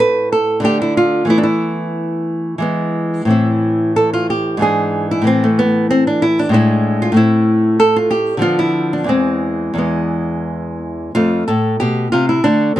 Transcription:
0.00 0.60 A2 medium
0.00 0.61 A3 soft
0.00 0.62 C4 soft
0.00 0.32 B4 medium
0.32 0.64 A4 medium
0.60 1.26 D3 medium
0.60 1.26 A3 medium
0.60 1.28 D4 soft
0.65 0.81 G4 medium
0.82 0.97 E4 medium
0.97 1.29 F4 medium
1.25 2.57 E3 soft
1.25 2.58 A3 soft
1.29 2.59 B3 soft
1.29 1.38 E4 medium
1.38 1.45 D4 medium
1.43 2.59 E4 medium
2.58 3.25 E3 medium
2.58 3.27 G#3 soft
2.58 3.28 B3 soft
3.25 4.56 A2 medium
3.25 4.57 E3 soft
3.25 4.58 C4 soft
3.30 3.95 E4 medium
3.96 4.13 A4 medium
4.13 4.30 F4 medium
4.30 4.61 G4 medium
4.57 5.23 G#2 medium
4.57 5.23 E3 soft
4.57 5.25 D4 soft
4.62 5.09 G#4 medium
5.11 5.28 E4 medium
5.22 6.48 A2 medium
5.22 6.50 E3 soft
5.27 5.43 C4 medium
5.44 5.60 A3 medium
5.59 5.90 B3 medium
5.90 6.07 C4 medium
6.07 6.24 D4 medium
6.22 6.39 E4 medium
6.39 6.52 D4 medium
6.49 7.11 A2 medium
6.49 7.14 G#3 medium
6.53 7.15 D4 medium
6.53 7.00 E4 medium
7.02 7.16 F4 medium
7.12 8.37 A2 medium
7.12 8.39 A3 soft
7.16 8.40 C4 medium
7.16 7.78 E4 medium
7.80 7.96 A4 medium
7.96 8.13 F4 medium
8.11 8.42 G4 medium
8.37 9.05 D3 medium
8.37 9.06 F3 soft
8.37 9.07 B3 soft
8.42 8.59 F4 medium
8.59 8.92 E4 medium
8.93 9.11 D4 medium
9.04 9.72 E2 soft
9.04 9.74 E3 soft
9.04 9.76 G#3 soft
9.09 9.76 C4 medium
9.74 11.09 E2 soft
9.74 11.10 E3 soft
9.74 11.11 G#3 soft
9.78 10.78 B3 soft
11.15 11.42 F2 medium
11.15 12.41 A3 soft
11.15 11.47 F4 medium
11.48 11.75 A2 medium
11.48 11.79 A4 medium
11.80 12.07 B2 medium
11.80 12.12 G4 medium
12.12 12.39 C3 medium
12.12 12.29 F4 medium
12.29 12.45 E4 medium
12.44 12.71 D3 medium
12.44 12.79 A3 soft
12.44 12.75 D4 medium
12.76 12.79 C4 medium

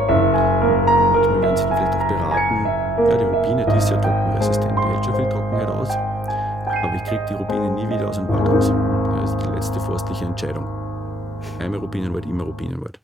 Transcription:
0.08 3.64 F#1 medium
0.08 0.48 E5 medium
0.34 0.75 G#5 medium
0.61 1.48 A#3 medium
0.61 1.02 A#4 medium
0.87 1.30 A#5 medium
1.15 1.59 A#4 medium
1.42 1.89 E5 medium
1.71 2.20 G#5 medium
2.01 2.30 A#5 soft
2.31 2.84 G#5 soft
2.31 3.63 A#5 soft
2.31 3.64 G#6 soft
2.37 3.66 C#7 soft
2.65 3.18 E5 soft
2.98 3.67 A#3 soft
2.98 3.53 A#4 soft
3.33 3.68 E5 soft
3.67 8.27 G#1 medium
3.67 4.26 D#5 soft
4.04 4.63 G5 soft
4.40 5.59 G#3 soft
4.40 5.00 C5 soft
4.77 5.37 C6 medium
5.14 5.74 C5 soft
5.52 6.13 D#5 soft
5.90 6.52 G5 soft
6.28 6.66 G#5 soft
6.67 7.33 G5 soft
6.67 8.27 G#5 soft
6.67 8.28 G6 soft
6.73 8.30 C7 soft
6.73 8.31 D#7 soft
7.07 7.75 D#5 soft
7.49 8.30 G#3 soft
7.49 8.15 C5 soft
7.91 8.31 D#5 soft
8.29 11.73 G#1 soft
8.33 11.77 D#2 soft
8.38 11.82 G#3 soft
8.44 11.88 A#3 soft
8.48 11.92 C4 soft
8.52 11.96 D#4 soft

